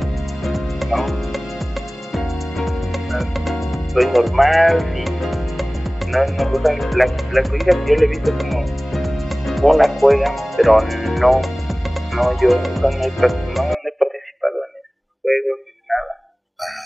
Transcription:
Already playing: string section A#2 F3 G#3 C5 F5, grand piano C#3 G#3 C4 F4 D#5
0.02 log drum bass C#2, kick, shaker
0.17 shaker
0.28 shaker
0.42 log drum bass C#2, grand piano C#3 G#3 C4 F4 D#5, shaker
0.55 kick, shaker
0.70 shaker
0.81 log drum bass C2, cross-stick, shaker
0.95 grand piano G#3 C4 C#4 E4 G#4, shaker
1.04 grand piano F4, kick, shaker
1.23 shaker
1.34 log drum bass G#1, cross-stick, shaker
1.50 shaker
1.61 kick, shaker
1.76 cross-stick, shaker
1.88 shaker
2.02 shaker
2.13 log drum bass D#2, grand piano D#3 A#3 C#4 F#4 F5, string section D#3 F#3 A#3 C#4, kick, shaker
2.29 shaker
2.41 shaker
2.55 log drum bass D#2, grand piano D#3 A#3 C#4 F#4 A#4, shaker
2.67 kick, shaker
2.82 log drum bass F2, shaker
2.94 cross-stick, shaker
3.09 log drum bass C#2, shaker
3.20 log drum bass D#2, kick, shaker
3.35 log drum bass D#2, cross-stick, shaker
3.45 grand piano D#3 A#3 C#4 F#4 F5, cross-stick, shaker
3.62 log drum bass C#2, shaker
3.73 log drum bass D#2, kick, shaker
3.89 shaker
3.99 log drum bass F2, string section D#3 F3 G#3 C4, grand piano F3 C4 D#4 G#4 F5, shaker
4.15 cross-stick, shaker
4.27 log drum bass F2, kick, shaker
4.42 shaker
4.53 shaker
4.67 log drum bass F2, grand piano F3 C4 D#4 G#4 A#4, shaker
4.80 kick, shaker
5.06 log drum bass D#2, cross-stick, shaker
5.20 grand piano F3 C4 D#4 G#4 F5, shaker
5.33 log drum bass C2, kick, shaker
5.48 shaker
5.59 log drum bass A#1, cross-stick, shaker
5.74 log drum bass C2, shaker
5.86 kick, shaker
6.01 log drum bass F2, cross-stick, shaker
6.13 log drum bass D#2, shaker
6.27 log drum bass F2, shaker
6.38 log drum bass A#1, grand piano A#2 A#3 C#4 G#4 C5, string section C#3 A#3, kick, shaker
6.54 shaker
6.65 shaker
6.79 log drum bass A#1, grand piano A#2 A#3 C#4 G#4 C5, shaker
6.92 kick, shaker
7.07 log drum bass C#2, shaker
7.19 cross-stick, shaker
7.34 log drum bass G#1, shaker
7.45 log drum bass A#1, kick, shaker
7.60 log drum bass A#1, cross-stick, shaker
7.70 grand piano A#2 A#3 C#4 G#4 C#5, cross-stick, shaker
7.87 log drum bass G#1, shaker
7.98 log drum bass A#1, kick, shaker
8.14 shaker
8.23 log drum bass C#2, grand piano C#3 G#3 C4 F4 D#5, string section C5 F5, shaker
8.40 cross-stick, shaker
8.51 log drum bass C#2, kick, shaker
8.67 shaker
8.78 shaker
8.92 log drum bass C#2, grand piano C#3 G#3 C4 F4 D#5, shaker
9.04 kick, shaker
9.19 shaker
9.31 log drum bass C2, cross-stick, shaker
9.45 grand piano G#3 C4 C#4 F4 D#5, shaker
9.57 kick, shaker
9.72 shaker
9.84 log drum bass G#1, cross-stick, shaker
9.99 shaker
10.10 grand piano G#5 C#6, kick, shaker
10.26 grand piano F5 A#5, cross-stick, shaker
10.37 grand piano D#5 G#5, shaker
10.52 grand piano C5 F5, shaker
10.62 log drum bass D#2, grand piano D#3 A#3 C#4 F#4 F5, string section F#3 A#3 D#4, kick, shaker
10.79 shaker
10.90 shaker
11.04 log drum bass D#2, grand piano D#3 A#3 C#4 F#4 A#4, shaker
11.17 kick, shaker
11.32 log drum bass F2, shaker
11.43 cross-stick, shaker
11.59 log drum bass C#2, shaker
11.70 log drum bass D#2, kick, shaker
11.85 log drum bass D#2, cross-stick, shaker
11.96 cross-stick, shaker
12.11 log drum bass C#2, grand piano C6 F6, shaker
12.23 log drum bass D#2, grand piano G#5 C#6, kick, shaker
12.39 grand piano F5 A#5, shaker
12.48 log drum bass F2, string section C3 F3 G#3, grand piano F3 C4 D#4 G#4 F5, shaker
12.65 cross-stick, shaker
12.76 log drum bass F2, kick, shaker
12.91 shaker
13.03 shaker
13.16 log drum bass F2, grand piano F3 C4 D#4 G#4 F5, shaker
13.29 kick, shaker
13.56 log drum bass D#2, cross-stick, shaker
13.70 grand piano F3 C4 D#4, shaker

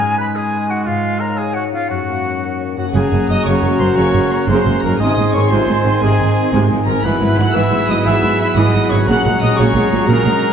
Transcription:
Already playing: harp G#2, clarinet G#3, oboe G#4, flute G#5
0.01 harp G#3
0.18 oboe B4, harp B4, flute B5
0.36 oboe G#4, harp D#5, flute G#5
0.53 harp G#4
0.68 harp D#4, oboe F#4, flute F#5
0.86 harp G#2, oboe F4, flute F5
1.04 harp G#3
1.20 oboe A#4, harp C#5, flute A#5
1.37 oboe G#4, harp G#4, flute G#5
1.54 oboe F#4, harp C#5, flute F#5
1.73 harp C#4, oboe F4, flute F5
1.88 harp F#2, oboe F#4, clarinet F#4, flute F#5
2.08 harp A#3
2.25 harp C#5
2.43 harp A#4
2.61 harp C#5
2.77 harp F#2 C#4, trumpet F#4, violin section F#5
2.81 harp A#3
2.86 harp C#4
2.90 cello section F#2, viola section C#3, trombone section C#3, violin section F#4 G#4 G#5, harp G#4
2.94 double bass section F#1, trombone section A#3, viola section A#3, clarinet C#4, french horn section G#4, trumpet G#4, oboe F#5, flute A#5
3.11 double bass section F#1, cello section F#2, viola section G#3
3.28 double bass section F#1, cello section F#2, viola section F#3, trumpet D#5, violin section D#6
3.45 double bass section F#1, cello section F#2, viola section C#3, french horn section F#4, trumpet C#5, violin section C#6
3.62 double bass section F#1, cello section F#2
3.66 viola section G#3
3.79 double bass section F#1, cello section F#2, viola section F#3, trumpet C5, violin section C6
3.95 double bass section F#1, cello section F#2, viola section C#3, trumpet C#5, violin section C#6
4.12 double bass section F#1, cello section F#2
4.17 viola section G#3
4.30 trumpet C#5, violin section C#6
4.47 double bass section F#1, cello section F#2, french horn section G#4, trumpet C5, violin section C6
4.52 viola section C#3
4.65 double bass section F#1, cello section F#2, viola section G#3
4.80 double bass section F#1, cello section F#2, harp G#2, trumpet A#4, violin section A#5
4.86 viola section F#3, harp G#3
4.91 harp C4
4.95 double bass section G#1, cello section G#2, violin section D#4, harp G#4, flute C6
5.00 viola section C3 C4, trombone section D#3 C4, clarinet D#4, trumpet D#5, oboe G#5, violin section D#6
5.17 double bass section G#1, cello section G#2, viola section G#3
5.34 double bass section G#1, cello section G#2, viola section D#3, trumpet C#5, violin section C#6
5.51 double bass section G#1, cello section G#2, viola section C3, french horn section F4, trumpet C5, violin section C6
5.68 double bass section G#1, cello section G#2, viola section G#3, french horn section D#4
5.85 double bass section G#1, cello section G#2, viola section D#3, french horn section D#4
5.99 double bass section G#1, cello section G#2, viola section C3, trumpet G#4, violin section G#5
6.18 double bass section G#1, cello section G#2, viola section G#3
6.52 double bass section G#1, cello section G#2, viola section C3, french horn section G#4
6.70 double bass section G#1, cello section G#2, viola section G#3, french horn section F4
6.85 double bass section G#1, harp G#2, cello section G#2, viola section D#3, french horn section F#4, trumpet A#4, violin section A#5
6.91 harp G#3
6.95 harp E4
7.00 double bass section G#1, clarinet E4, harp F#4, violin section F#4 G#4
7.04 cello section G#2, viola section E3 E4, trombone section F#3 B3, french horn section E4, trumpet B4, oboe F#5, violin section B5, flute B5
7.20 double bass section G#1, cello section G#2, viola section G#3
7.37 double bass section G#1, cello section G#2, viola section F#3, trumpet F#5, violin section F#6
7.54 double bass section G#1, cello section G#2, viola section E3, french horn section B4, trumpet E5, violin section E6
7.71 double bass section G#1, cello section G#2, viola section G#3
7.88 double bass section G#1, cello section G#2, viola section F#3, trumpet D#5, violin section D#6
8.04 double bass section G#1, cello section G#2, viola section E3, french horn section G#4, trumpet E5, violin section E6
8.22 double bass section G#1, cello section G#2, viola section G#3
8.40 trumpet E5, violin section E6
8.55 double bass section G#1, cello section G#2, viola section E3, trumpet D#5, violin section D#6
8.74 double bass section G#1, cello section G#2, viola section G#3
8.90 double bass section G#1, cello section G#2, harp A#2, viola section F#3, trumpet C#5, violin section C#6
8.96 harp G#3
9.00 harp C#4
9.05 double bass section A#1, cello section A#2, trombone section G#3, viola section C#4, harp F#4, clarinet G#4, flute A#5, violin section F#6
9.09 viola section C#3, trumpet F#5
9.24 double bass section A#1, cello section A#2, viola section G#3
9.41 double bass section A#1, cello section A#2, viola section F#3, trumpet D#5, violin section D#6
9.57 double bass section A#1, cello section A#2, viola section C#3, french horn section F#4, trumpet C#5, violin section C#6
9.74 double bass section A#1, cello section A#2, viola section G#3, french horn section G#4
9.91 double bass section A#1, cello section A#2, viola section F#3, french horn section F4
10.07 double bass section A#1, cello section A#2, viola section C#3, french horn section F#4, trumpet A#4, violin section A#5
10.25 double bass section A#1, cello section A#2, viola section G#3

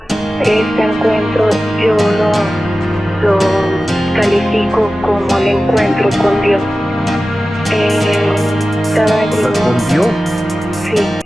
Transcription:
0.09 string section G#2 D#3 A#3, steel-string acoustic guitar D#3 G#3 A#3 D#4
0.44 steel-string acoustic guitar D#3 G#3 A#3 D#4
1.51 steel-string acoustic guitar D#3 G#3 A#3 D#4
1.99 string section G2 F3, steel-string acoustic guitar F3 G3 A#3 D#4
2.34 steel-string acoustic guitar F3 G3 A#3 D#4
3.40 steel-string acoustic guitar F3 G3 A#3 D#4
3.88 string section F2 C3 G#3, steel-string acoustic guitar F3 G#3 C4 F4
4.22 steel-string acoustic guitar F3 G#3 C4 F4
5.29 steel-string acoustic guitar F3 G#3 C4 F4
5.77 string section G2 D#3 A#3, steel-string acoustic guitar G3 A#3 C4 D#4
6.11 steel-string acoustic guitar G3 A#3 C4 D#4
7.07 steel-string acoustic guitar G3 A#3 C4 D#4
7.65 string section G#2, steel-string acoustic guitar D#3 G#3 A#3 D#4, closed hi-hat
7.90 open hi-hat
8.00 steel-string acoustic guitar D#3 G#3 A#3 D#4, closed hi-hat
8.13 closed hi-hat
8.37 open hi-hat
8.49 closed hi-hat
8.61 closed hi-hat
8.73 closed hi-hat
8.84 open hi-hat
8.96 closed hi-hat
9.07 steel-string acoustic guitar D#3 G#3 A#3 D#4, closed hi-hat
9.32 open hi-hat
9.43 closed hi-hat
9.54 string section G2 F3, steel-string acoustic guitar F3 G3 A#3 D#4, closed hi-hat
9.79 open hi-hat
9.89 steel-string acoustic guitar F3 G3 A#3 D#4, closed hi-hat
10.02 closed hi-hat
10.26 open hi-hat
10.38 closed hi-hat
10.50 closed hi-hat
10.62 closed hi-hat
10.73 open hi-hat
10.85 closed hi-hat
10.96 steel-string acoustic guitar F3 G3 A#3 D#4, closed hi-hat

